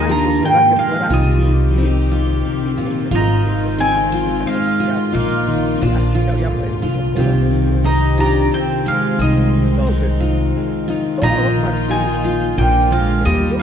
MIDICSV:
0, 0, Header, 1, 7, 480
1, 0, Start_track
1, 0, Tempo, 674916
1, 782, Time_signature, 3, 2, 24, 8
1, 9684, End_track
2, 0, Start_track
2, 0, Title_t, "Mandolin"
2, 0, Program_c, 0, 25
2, 80, Note_on_c, 0, 82, 100
2, 318, Note_off_c, 0, 82, 0
2, 322, Note_on_c, 0, 79, 99
2, 558, Note_off_c, 0, 79, 0
2, 561, Note_on_c, 0, 77, 89
2, 799, Note_off_c, 0, 77, 0
2, 807, Note_on_c, 0, 75, 84
2, 1246, Note_off_c, 0, 75, 0
2, 2244, Note_on_c, 0, 82, 102
2, 2702, Note_off_c, 0, 82, 0
2, 2705, Note_on_c, 0, 80, 103
2, 3177, Note_off_c, 0, 80, 0
2, 3180, Note_on_c, 0, 77, 93
2, 3651, Note_off_c, 0, 77, 0
2, 3660, Note_on_c, 0, 77, 73
2, 4113, Note_off_c, 0, 77, 0
2, 5587, Note_on_c, 0, 82, 100
2, 5825, Note_off_c, 0, 82, 0
2, 5834, Note_on_c, 0, 82, 93
2, 6071, Note_off_c, 0, 82, 0
2, 6074, Note_on_c, 0, 79, 94
2, 6313, Note_off_c, 0, 79, 0
2, 6316, Note_on_c, 0, 77, 86
2, 6533, Note_off_c, 0, 77, 0
2, 6553, Note_on_c, 0, 75, 80
2, 6999, Note_off_c, 0, 75, 0
2, 7989, Note_on_c, 0, 82, 119
2, 8437, Note_off_c, 0, 82, 0
2, 8469, Note_on_c, 0, 80, 100
2, 8945, Note_off_c, 0, 80, 0
2, 8948, Note_on_c, 0, 79, 101
2, 9188, Note_off_c, 0, 79, 0
2, 9191, Note_on_c, 0, 77, 91
2, 9411, Note_off_c, 0, 77, 0
2, 9427, Note_on_c, 0, 75, 95
2, 9672, Note_off_c, 0, 75, 0
2, 9684, End_track
3, 0, Start_track
3, 0, Title_t, "Steel-string acoustic guitar"
3, 0, Program_c, 1, 25
3, 66, Note_on_c, 1, 65, 84
3, 535, Note_off_c, 1, 65, 0
3, 542, Note_on_c, 1, 65, 76
3, 775, Note_off_c, 1, 65, 0
3, 784, Note_on_c, 1, 65, 88
3, 1254, Note_off_c, 1, 65, 0
3, 1265, Note_on_c, 1, 63, 68
3, 1499, Note_off_c, 1, 63, 0
3, 1505, Note_on_c, 1, 65, 82
3, 1966, Note_off_c, 1, 65, 0
3, 1975, Note_on_c, 1, 65, 73
3, 2206, Note_off_c, 1, 65, 0
3, 2214, Note_on_c, 1, 65, 98
3, 2689, Note_off_c, 1, 65, 0
3, 2692, Note_on_c, 1, 63, 68
3, 2931, Note_on_c, 1, 65, 86
3, 2932, Note_off_c, 1, 63, 0
3, 3407, Note_off_c, 1, 65, 0
3, 3414, Note_on_c, 1, 65, 72
3, 3650, Note_on_c, 1, 63, 93
3, 3653, Note_off_c, 1, 65, 0
3, 4127, Note_off_c, 1, 63, 0
3, 4134, Note_on_c, 1, 62, 70
3, 4373, Note_off_c, 1, 62, 0
3, 4373, Note_on_c, 1, 65, 79
3, 4844, Note_off_c, 1, 65, 0
3, 4852, Note_on_c, 1, 65, 75
3, 5088, Note_off_c, 1, 65, 0
3, 5096, Note_on_c, 1, 65, 91
3, 5570, Note_off_c, 1, 65, 0
3, 5578, Note_on_c, 1, 63, 74
3, 5815, Note_off_c, 1, 63, 0
3, 5816, Note_on_c, 1, 65, 87
3, 6289, Note_off_c, 1, 65, 0
3, 6302, Note_on_c, 1, 65, 84
3, 6532, Note_off_c, 1, 65, 0
3, 6541, Note_on_c, 1, 65, 87
3, 7012, Note_off_c, 1, 65, 0
3, 7018, Note_on_c, 1, 63, 71
3, 7255, Note_off_c, 1, 63, 0
3, 7257, Note_on_c, 1, 65, 88
3, 7728, Note_off_c, 1, 65, 0
3, 7736, Note_on_c, 1, 65, 80
3, 7968, Note_off_c, 1, 65, 0
3, 7977, Note_on_c, 1, 65, 98
3, 8450, Note_off_c, 1, 65, 0
3, 8460, Note_on_c, 1, 63, 71
3, 8696, Note_off_c, 1, 63, 0
3, 8707, Note_on_c, 1, 65, 84
3, 9175, Note_off_c, 1, 65, 0
3, 9188, Note_on_c, 1, 65, 81
3, 9416, Note_off_c, 1, 65, 0
3, 9425, Note_on_c, 1, 65, 92
3, 9684, Note_off_c, 1, 65, 0
3, 9684, End_track
4, 0, Start_track
4, 0, Title_t, "Pedal steel guitar"
4, 0, Program_c, 2, 26
4, 83, Note_on_c, 2, 62, 71
4, 297, Note_off_c, 2, 62, 0
4, 334, Note_on_c, 2, 58, 80
4, 543, Note_off_c, 2, 58, 0
4, 562, Note_on_c, 2, 56, 72
4, 776, Note_off_c, 2, 56, 0
4, 803, Note_on_c, 2, 55, 64
4, 1244, Note_off_c, 2, 55, 0
4, 2240, Note_on_c, 2, 63, 88
4, 2683, Note_off_c, 2, 63, 0
4, 2714, Note_on_c, 2, 60, 84
4, 3159, Note_off_c, 2, 60, 0
4, 3182, Note_on_c, 2, 56, 64
4, 3634, Note_off_c, 2, 56, 0
4, 3661, Note_on_c, 2, 58, 67
4, 4113, Note_off_c, 2, 58, 0
4, 5585, Note_on_c, 2, 63, 92
4, 5807, Note_off_c, 2, 63, 0
4, 5839, Note_on_c, 2, 62, 74
4, 6054, Note_off_c, 2, 62, 0
4, 6066, Note_on_c, 2, 60, 74
4, 6287, Note_off_c, 2, 60, 0
4, 6308, Note_on_c, 2, 56, 70
4, 6529, Note_off_c, 2, 56, 0
4, 6555, Note_on_c, 2, 56, 72
4, 7000, Note_off_c, 2, 56, 0
4, 7997, Note_on_c, 2, 63, 96
4, 8441, Note_off_c, 2, 63, 0
4, 8480, Note_on_c, 2, 63, 85
4, 8923, Note_off_c, 2, 63, 0
4, 8956, Note_on_c, 2, 58, 71
4, 9173, Note_off_c, 2, 58, 0
4, 9194, Note_on_c, 2, 56, 68
4, 9412, Note_off_c, 2, 56, 0
4, 9432, Note_on_c, 2, 55, 70
4, 9651, Note_off_c, 2, 55, 0
4, 9684, End_track
5, 0, Start_track
5, 0, Title_t, "String section"
5, 0, Program_c, 3, 48
5, 0, Note_on_c, 3, 51, 70
5, 0, Note_on_c, 3, 53, 67
5, 0, Note_on_c, 3, 58, 69
5, 0, Note_on_c, 3, 65, 70
5, 767, Note_off_c, 3, 58, 0
5, 771, Note_off_c, 3, 65, 0
5, 792, Note_on_c, 3, 60, 69
5, 796, Note_on_c, 3, 67, 74
5, 2197, Note_off_c, 3, 53, 0
5, 2215, Note_off_c, 3, 67, 0
5, 2217, Note_on_c, 3, 56, 68
5, 2221, Note_on_c, 3, 65, 82
5, 3638, Note_off_c, 3, 60, 0
5, 3645, Note_off_c, 3, 56, 0
5, 3667, Note_on_c, 3, 58, 65
5, 3669, Note_on_c, 3, 53, 69
5, 4116, Note_off_c, 3, 51, 0
5, 4151, Note_on_c, 3, 50, 72
5, 5073, Note_off_c, 3, 65, 0
5, 5090, Note_off_c, 3, 58, 0
5, 5091, Note_off_c, 3, 53, 0
5, 5097, Note_off_c, 3, 50, 0
5, 5100, Note_on_c, 3, 60, 86
5, 5104, Note_on_c, 3, 51, 64
5, 5106, Note_on_c, 3, 48, 71
5, 5109, Note_on_c, 3, 67, 71
5, 6531, Note_off_c, 3, 67, 0
5, 6550, Note_on_c, 3, 56, 65
5, 7953, Note_off_c, 3, 60, 0
5, 7956, Note_off_c, 3, 48, 0
5, 7972, Note_off_c, 3, 56, 0
5, 7991, Note_on_c, 3, 58, 66
5, 7994, Note_on_c, 3, 65, 87
5, 8000, Note_on_c, 3, 53, 65
5, 8915, Note_off_c, 3, 51, 0
5, 8934, Note_off_c, 3, 65, 0
5, 8940, Note_on_c, 3, 60, 67
5, 8942, Note_off_c, 3, 53, 0
5, 8942, Note_on_c, 3, 50, 71
5, 8943, Note_on_c, 3, 65, 76
5, 9417, Note_off_c, 3, 60, 0
5, 9418, Note_off_c, 3, 50, 0
5, 9418, Note_off_c, 3, 65, 0
5, 9435, Note_on_c, 3, 63, 75
5, 9444, Note_on_c, 3, 67, 84
5, 9684, Note_off_c, 3, 58, 0
5, 9684, Note_off_c, 3, 63, 0
5, 9684, Note_off_c, 3, 67, 0
5, 9684, End_track
6, 0, Start_track
6, 0, Title_t, "Nylon-string guitar"
6, 0, Program_c, 4, 24
6, 0, Note_on_c, 4, 39, 73
6, 0, Note_on_c, 4, 51, 60
6, 0, Note_on_c, 4, 58, 63
6, 66, Note_on_c, 4, 67, 71
6, 294, Note_off_c, 4, 39, 0
6, 297, Note_on_c, 4, 44, 67
6, 540, Note_off_c, 4, 44, 0
6, 548, Note_on_c, 4, 46, 62
6, 755, Note_off_c, 4, 58, 0
6, 756, Note_off_c, 4, 67, 0
6, 778, Note_off_c, 4, 46, 0
6, 781, Note_on_c, 4, 48, 73
6, 786, Note_on_c, 4, 63, 70
6, 1015, Note_off_c, 4, 51, 0
6, 1022, Note_off_c, 4, 48, 0
6, 1023, Note_on_c, 4, 51, 61
6, 1267, Note_on_c, 4, 60, 61
6, 1503, Note_off_c, 4, 63, 0
6, 1505, Note_on_c, 4, 63, 73
6, 1745, Note_on_c, 4, 48, 67
6, 1977, Note_off_c, 4, 48, 0
6, 1980, Note_on_c, 4, 46, 57
6, 2196, Note_off_c, 4, 60, 0
6, 2212, Note_off_c, 4, 63, 0
6, 2212, Note_on_c, 4, 44, 80
6, 2215, Note_on_c, 4, 65, 71
6, 2221, Note_off_c, 4, 46, 0
6, 2451, Note_off_c, 4, 51, 0
6, 2460, Note_on_c, 4, 51, 61
6, 2707, Note_on_c, 4, 60, 68
6, 2945, Note_off_c, 4, 65, 0
6, 2948, Note_on_c, 4, 65, 75
6, 3164, Note_off_c, 4, 60, 0
6, 3173, Note_on_c, 4, 60, 63
6, 3405, Note_off_c, 4, 65, 0
6, 3413, Note_on_c, 4, 65, 71
6, 3628, Note_off_c, 4, 44, 0
6, 3629, Note_off_c, 4, 60, 0
6, 3629, Note_off_c, 4, 65, 0
6, 3644, Note_on_c, 4, 46, 76
6, 3647, Note_on_c, 4, 65, 64
6, 3887, Note_off_c, 4, 51, 0
6, 3893, Note_off_c, 4, 46, 0
6, 3895, Note_on_c, 4, 51, 69
6, 4105, Note_off_c, 4, 65, 0
6, 4136, Note_on_c, 4, 46, 75
6, 4139, Note_off_c, 4, 51, 0
6, 4145, Note_on_c, 4, 65, 69
6, 4380, Note_on_c, 4, 53, 69
6, 4617, Note_on_c, 4, 44, 63
6, 4859, Note_off_c, 4, 46, 0
6, 4860, Note_off_c, 4, 44, 0
6, 4867, Note_on_c, 4, 46, 57
6, 5072, Note_off_c, 4, 53, 0
6, 5075, Note_off_c, 4, 65, 0
6, 5101, Note_off_c, 4, 46, 0
6, 5103, Note_on_c, 4, 48, 73
6, 5106, Note_on_c, 4, 51, 59
6, 5112, Note_on_c, 4, 60, 61
6, 5124, Note_on_c, 4, 67, 73
6, 5335, Note_off_c, 4, 51, 0
6, 5343, Note_off_c, 4, 48, 0
6, 5344, Note_on_c, 4, 51, 65
6, 5587, Note_off_c, 4, 60, 0
6, 5590, Note_on_c, 4, 60, 61
6, 5832, Note_off_c, 4, 67, 0
6, 5840, Note_on_c, 4, 67, 73
6, 6066, Note_off_c, 4, 60, 0
6, 6076, Note_on_c, 4, 60, 58
6, 6311, Note_off_c, 4, 67, 0
6, 6320, Note_on_c, 4, 67, 69
6, 6521, Note_off_c, 4, 60, 0
6, 6522, Note_off_c, 4, 67, 0
6, 6556, Note_on_c, 4, 48, 73
6, 6566, Note_on_c, 4, 63, 70
6, 6783, Note_off_c, 4, 51, 0
6, 6789, Note_off_c, 4, 48, 0
6, 6806, Note_on_c, 4, 51, 66
6, 7052, Note_on_c, 4, 56, 57
6, 7266, Note_off_c, 4, 63, 0
6, 7275, Note_on_c, 4, 63, 75
6, 7507, Note_off_c, 4, 56, 0
6, 7515, Note_on_c, 4, 56, 63
6, 7744, Note_off_c, 4, 63, 0
6, 7752, Note_on_c, 4, 63, 68
6, 7987, Note_off_c, 4, 63, 0
6, 7989, Note_off_c, 4, 56, 0
6, 7990, Note_on_c, 4, 46, 80
6, 7995, Note_on_c, 4, 65, 70
6, 8215, Note_off_c, 4, 51, 0
6, 8223, Note_on_c, 4, 51, 67
6, 8226, Note_off_c, 4, 46, 0
6, 8479, Note_on_c, 4, 58, 62
6, 8707, Note_off_c, 4, 65, 0
6, 8715, Note_on_c, 4, 65, 75
6, 8920, Note_off_c, 4, 65, 0
6, 8943, Note_off_c, 4, 51, 0
6, 8945, Note_on_c, 4, 46, 73
6, 8954, Note_off_c, 4, 58, 0
6, 8955, Note_on_c, 4, 53, 66
6, 8957, Note_on_c, 4, 60, 58
6, 8963, Note_on_c, 4, 62, 59
6, 8967, Note_on_c, 4, 65, 72
6, 9171, Note_off_c, 4, 53, 0
6, 9180, Note_on_c, 4, 53, 66
6, 9393, Note_off_c, 4, 53, 0
6, 9401, Note_off_c, 4, 60, 0
6, 9404, Note_off_c, 4, 62, 0
6, 9406, Note_off_c, 4, 65, 0
6, 9424, Note_off_c, 4, 46, 0
6, 9431, Note_on_c, 4, 39, 80
6, 9437, Note_on_c, 4, 67, 76
6, 9684, Note_off_c, 4, 39, 0
6, 9684, Note_off_c, 4, 67, 0
6, 9684, End_track
7, 0, Start_track
7, 0, Title_t, "Upright bass"
7, 0, Program_c, 5, 32
7, 0, Note_on_c, 5, 39, 96
7, 274, Note_off_c, 5, 39, 0
7, 778, Note_on_c, 5, 36, 93
7, 1712, Note_off_c, 5, 36, 0
7, 2212, Note_on_c, 5, 32, 101
7, 3149, Note_off_c, 5, 32, 0
7, 3656, Note_on_c, 5, 34, 97
7, 4115, Note_off_c, 5, 34, 0
7, 4137, Note_on_c, 5, 34, 111
7, 4595, Note_off_c, 5, 34, 0
7, 4620, Note_on_c, 5, 38, 73
7, 4837, Note_off_c, 5, 38, 0
7, 4851, Note_on_c, 5, 36, 73
7, 5072, Note_off_c, 5, 36, 0
7, 5090, Note_on_c, 5, 36, 96
7, 6027, Note_off_c, 5, 36, 0
7, 6532, Note_on_c, 5, 36, 98
7, 7469, Note_off_c, 5, 36, 0
7, 7978, Note_on_c, 5, 34, 106
7, 8912, Note_off_c, 5, 34, 0
7, 8945, Note_on_c, 5, 34, 99
7, 9400, Note_off_c, 5, 34, 0
7, 9426, Note_on_c, 5, 39, 106
7, 9684, Note_off_c, 5, 39, 0
7, 9684, End_track
0, 0, End_of_file